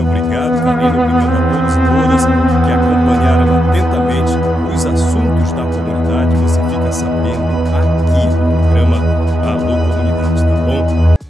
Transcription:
0.00 11.16 E2 medium
0.00 11.16 E3 medium
0.00 1.28 B3 loud
0.00 11.16 B3 medium
0.00 1.82 B4 medium
0.00 11.16 B4 medium
1.26 2.53 C4 loud
1.74 11.16 D#5 medium
2.52 3.77 B3 loud
3.79 4.69 B3 medium

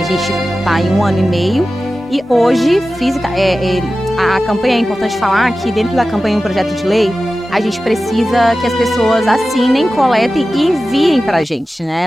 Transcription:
0.00 2.10 G1 medium
0.00 2.10 G2 medium
0.00 0.66 C4 medium
0.00 0.63 F4 loud
0.00 0.65 F5 loud
0.65 1.48 C4 medium
0.65 1.49 E4 medium
0.65 1.49 E5 medium
1.50 2.10 B3 medium
1.50 2.10 D4 medium
2.30 4.64 C2 medium
2.30 2.86 E3 medium
2.30 2.86 E4 medium
2.30 2.88 E5 medium
2.30 2.50 G5 medium
2.52 2.71 C6 medium
2.71 2.90 E6 medium
2.89 3.50 F3 medium
2.89 3.50 F4 medium
2.89 3.50 F5 medium
2.89 3.10 G6 medium
3.11 3.30 E6 medium
3.31 3.50 C6 medium
3.49 3.89 G3 medium
3.49 3.90 G4 medium
3.49 3.89 G5 medium
3.49 3.71 G5 medium
3.71 3.90 C6 soft
3.88 4.67 A3 medium
3.88 4.67 A4 medium
3.88 4.68 A5 medium
3.88 4.10 E6 medium
4.12 4.30 G6 medium
4.30 4.49 E6 soft
4.51 4.69 C6 medium
4.67 9.17 F2 medium
4.67 5.43 G3 medium
4.67 5.43 G4 medium
4.67 5.45 G5 medium
4.67 4.86 A5 medium
4.88 5.06 D6 medium
5.06 5.25 F6 medium
5.25 5.44 A6 soft
5.43 5.63 F3 medium
5.43 5.63 F4 medium
5.43 5.63 F5 medium
5.43 5.62 F6 medium
5.62 5.81 G3 medium
5.62 5.82 G4 medium
5.62 5.82 G5 medium
5.62 5.81 D6 soft
5.80 5.99 F3 medium
5.80 6.00 F4 medium
5.80 6.01 F5 medium
5.80 6.01 A5 medium
6.00 6.19 E3 medium
6.00 6.20 E4 medium
6.00 6.20 E5 medium
6.00 6.20 D6 soft
6.19 6.95 D3 medium
6.19 6.95 D4 medium
6.19 6.94 D5 medium
6.19 6.38 F6 medium
6.40 6.58 A6 medium
6.59 6.77 F6 medium
6.75 6.95 D6 medium
6.95 7.51 F3 medium
6.95 7.51 F4 medium
6.95 7.52 F5 medium
6.95 7.12 B5 medium
7.12 7.31 D6 medium
7.32 7.51 F6 medium
7.51 7.70 G3 medium
7.51 7.70 G4 medium
7.51 7.72 G5 medium
7.51 7.70 G6 medium
7.69 7.90 F3 medium
7.69 7.89 F4 medium
7.69 7.90 F5 medium
7.69 7.89 F6 medium
7.88 8.09 G3 medium
7.88 8.08 G4 medium
7.88 8.09 G5 medium
7.88 8.08 D6 medium
8.08 8.27 A3 medium
8.08 8.28 A4 medium
8.08 8.28 A5 medium
8.08 8.27 B5 soft
8.26 8.46 C4 medium
8.26 8.46 C5 medium
8.26 8.47 C6 medium
8.26 8.46 D6 medium
8.46 9.21 B3 medium
8.46 9.20 B4 medium
8.46 9.21 B5 medium
8.46 8.65 F6 medium
8.64 8.83 G6 medium
8.85 9.03 F6 medium
9.02 9.21 D6 soft
9.21 11.39 E2 medium
9.21 9.39 A3 medium
9.21 9.40 A4 medium
9.21 9.39 A5 medium
9.21 9.38 C6 medium
9.40 9.58 C4 medium
9.40 9.59 C5 medium
9.40 9.58 C6 medium
9.40 9.59 E6 medium
9.59 9.77 B3 medium
9.59 9.77 B4 medium
9.59 9.77 B5 medium
9.59 9.78 G6 medium
9.77 9.96 A3 medium
9.77 9.96 A4 medium
9.77 9.95 A5 medium
9.77 9.97 E6 medium
9.95 10.52 G3 medium
9.95 10.52 G4 medium
9.95 10.51 G5 medium
9.95 10.15 C6 medium
10.14 10.33 E6 soft
10.34 10.52 G6 medium
10.52 10.70 F3 medium
10.52 10.71 F4 medium
10.52 10.70 F5 medium
10.52 10.71 E6 medium
10.70 11.43 G3 medium
10.70 11.44 G4 medium
10.70 11.43 G5 medium
10.70 10.89 C6 medium
10.88 11.06 E6 medium
11.06 11.24 G6 medium
11.27 11.44 E6 soft

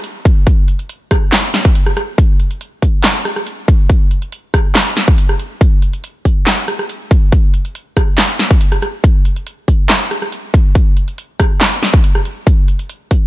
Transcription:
0.04 closed hi-hat medium
0.25 kick loud
0.25 closed hi-hat medium
0.47 kick loud
0.47 closed hi-hat medium
0.68 closed hi-hat soft
0.79 closed hi-hat soft
0.89 closed hi-hat medium
1.11 kick medium
1.11 cross-stick medium
1.11 open hi-hat medium
1.32 snare loud
1.32 clap medium
1.32 closed hi-hat medium
1.54 snare medium
1.54 closed hi-hat medium
1.65 kick loud
1.75 closed hi-hat medium
1.86 cross-stick medium
1.97 cross-stick medium
1.97 closed hi-hat medium
2.18 kick loud
2.18 closed hi-hat medium
2.40 closed hi-hat soft
2.51 closed hi-hat soft
2.61 closed hi-hat medium
2.82 kick medium
2.82 open hi-hat medium
3.04 snare loud
3.04 clap medium
3.04 closed hi-hat medium
3.25 cross-stick medium
3.25 closed hi-hat medium
3.36 cross-stick medium
3.47 closed hi-hat medium
3.68 kick loud
3.68 closed hi-hat medium
3.90 kick loud
3.90 closed hi-hat medium
4.11 closed hi-hat soft
4.22 closed hi-hat soft
4.32 closed hi-hat medium
4.54 kick medium
4.54 cross-stick medium
4.54 open hi-hat loud
4.75 snare loud
4.75 clap medium
4.75 closed hi-hat medium
4.97 snare medium
4.97 closed hi-hat medium
5.08 kick loud
5.18 closed hi-hat medium
5.29 cross-stick medium
5.40 closed hi-hat medium
5.61 kick loud
5.61 closed hi-hat medium
5.82 closed hi-hat medium
5.93 closed hi-hat soft
6.04 closed hi-hat medium
6.25 kick medium
6.25 open hi-hat loud
6.47 snare loud
6.47 clap medium
6.47 closed hi-hat medium
6.68 cross-stick medium
6.68 closed hi-hat medium
6.79 cross-stick medium
6.89 closed hi-hat medium
7.11 kick loud
7.11 closed hi-hat medium
7.32 kick loud
7.32 closed hi-hat medium
7.54 closed hi-hat medium
7.65 closed hi-hat soft
7.75 closed hi-hat medium
7.97 kick medium
7.97 cross-stick medium
7.97 open hi-hat loud
8.18 snare loud
8.18 clap loud
8.18 closed hi-hat medium
8.39 snare medium
8.39 closed hi-hat medium
8.51 kick loud
8.61 closed hi-hat medium
8.72 cross-stick medium
8.72 closed hi-hat soft
8.82 cross-stick medium
8.82 closed hi-hat medium
9.04 kick loud
9.04 closed hi-hat medium
9.25 closed hi-hat medium
9.36 closed hi-hat soft
9.47 closed hi-hat medium
9.68 kick medium
9.68 open hi-hat medium
9.90 snare loud
9.90 clap loud
9.90 closed hi-hat medium
10.11 cross-stick medium
10.11 closed hi-hat medium
10.22 cross-stick soft
10.32 closed hi-hat medium
10.54 kick loud
10.54 closed hi-hat medium
10.75 kick loud
10.75 closed hi-hat medium
10.97 closed hi-hat medium
11.08 closed hi-hat soft
11.18 closed hi-hat medium
11.40 kick medium
11.40 cross-stick medium
11.40 open hi-hat medium
11.61 snare loud
11.61 clap medium
11.61 closed hi-hat medium
11.83 snare medium
11.83 closed hi-hat medium
11.94 kick loud
12.04 closed hi-hat medium
12.15 cross-stick medium
12.25 closed hi-hat medium
12.47 kick loud
12.47 closed hi-hat medium
12.68 closed hi-hat soft
12.79 closed hi-hat soft
12.90 closed hi-hat medium
13.11 kick medium
13.11 open hi-hat medium

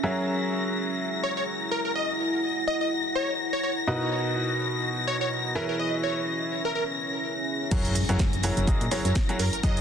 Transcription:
0.00 3.85 F#3 medium
0.00 1.47 C#4 medium
0.00 3.87 E4 medium
0.00 3.85 F#4 medium
0.00 4.51 G#4 medium
0.00 3.85 G#4 medium
0.00 3.85 A#4 medium
0.00 3.85 C#5 medium
0.00 1.58 E5 medium
0.00 3.85 E5 medium
0.00 7.70 A#6 medium
0.33 4.55 F#5 medium
1.23 1.32 C#5 medium
1.37 1.44 C#5 medium
1.46 5.56 A#5 medium
1.71 1.80 A#4 medium
1.85 1.92 A#4 medium
1.95 2.11 D#5 medium
2.68 2.76 D#5 medium
2.81 2.88 D#5 medium
3.15 3.31 C#5 medium
3.53 3.60 C#5 medium
3.63 3.72 C#5 medium
3.87 5.53 B2 medium
3.87 6.43 B3 loud
3.87 5.53 D#4 medium
3.87 5.53 F#4 medium
3.87 5.53 A#4 medium
3.87 5.53 B4 medium
3.87 5.53 D#5 medium
4.05 6.43 F#4 medium
5.07 5.16 C#5 medium
5.21 5.28 C#5 medium
5.55 7.69 E3 medium
5.55 9.26 C#4 medium
5.55 7.69 E4 medium
5.55 7.69 G#4 medium
5.55 5.64 A#4 medium
5.55 7.69 B4 medium
5.55 7.69 C#5 medium
5.55 7.69 E5 medium
5.69 5.76 A#4 medium
5.76 5.95 D#5 medium
5.76 8.69 E5 medium
5.88 9.80 G#4 medium
6.03 6.19 C#5 medium
6.65 6.72 A#4 medium
6.75 6.84 A#4 medium
7.71 8.04 F#2 loud
7.71 7.93 F#3 medium
7.71 9.80 E4 medium
7.71 7.93 E4 medium
7.71 7.93 F#4 medium
7.71 7.93 G#4 medium
7.71 7.93 A#4 medium
7.71 7.93 C#5 medium
7.71 9.80 A#6 medium
7.71 kick loud
7.71 closed hi-hat medium
7.71 crash loud
7.71 impact medium
7.71 shaker soft
7.85 closed hi-hat soft
7.85 shaker soft
7.95 open hi-hat loud
7.95 shaker medium
8.09 8.17 F#2 medium
8.09 8.21 F#3 medium
8.09 8.21 E4 medium
8.09 8.21 F#4 medium
8.09 8.21 G#4 medium
8.09 8.21 A#4 medium
8.09 8.21 C#5 loud
8.09 cross-stick medium
8.09 closed hi-hat soft
8.09 shaker soft
8.17 8.52 F#2 medium
8.17 9.80 F#5 medium
8.17 kick loud
8.17 snare loud
8.17 closed hi-hat medium
8.17 shaker soft
8.33 closed hi-hat soft
8.33 shaker soft
8.43 8.64 F#3 medium
8.43 8.64 E4 medium
8.43 8.64 F#4 medium
8.43 8.64 G#4 medium
8.43 8.64 A#4 medium
8.43 8.64 C#5 loud
8.43 open hi-hat loud
8.43 shaker medium
8.57 8.74 F#1 medium
8.57 closed hi-hat soft
8.57 shaker soft
8.67 8.82 F#3 medium
8.67 8.82 E4 medium
8.67 8.82 F#4 medium
8.67 8.82 G#4 medium
8.67 8.82 A#4 medium
8.67 8.82 D#5 medium
8.67 kick loud
8.67 closed hi-hat medium
8.67 shaker soft
8.81 8.89 A#2 loud
8.81 closed hi-hat soft
8.81 shaker soft
8.91 9.13 F#3 medium
8.91 9.13 E4 medium
8.91 9.13 F#4 medium
8.91 9.13 G#4 medium
8.91 9.13 A#4 medium
8.91 9.00 C#5 medium
8.91 9.13 C#5 medium
8.91 cross-stick medium
8.91 open hi-hat loud
8.91 shaker medium
9.05 9.13 F#2 medium
9.05 9.12 C#5 medium
9.05 closed hi-hat soft
9.05 shaker soft
9.10 9.80 A#5 medium
9.15 kick loud
9.15 snare loud
9.15 closed hi-hat medium
9.15 shaker soft
9.29 9.41 F#3 medium
9.29 9.41 E4 medium
9.29 9.41 F#4 medium
9.29 9.41 G#4 medium
9.29 9.41 A#4 medium
9.29 9.41 C#5 loud
9.29 closed hi-hat soft
9.29 shaker soft
9.39 9.50 F#2 medium
9.39 9.48 A#4 loud
9.39 open hi-hat loud
9.39 shaker medium
9.53 9.60 A#4 medium
9.53 closed hi-hat soft
9.53 shaker soft
9.63 9.80 F#2 loud
9.63 9.80 F#3 medium
9.63 9.80 E4 medium
9.63 9.80 F#4 medium
9.63 9.80 G#4 medium
9.63 9.80 A#4 medium
9.63 9.80 C#5 medium
9.63 9.79 D#5 medium
9.63 kick loud
9.63 closed hi-hat medium
9.63 shaker soft
9.77 closed hi-hat soft

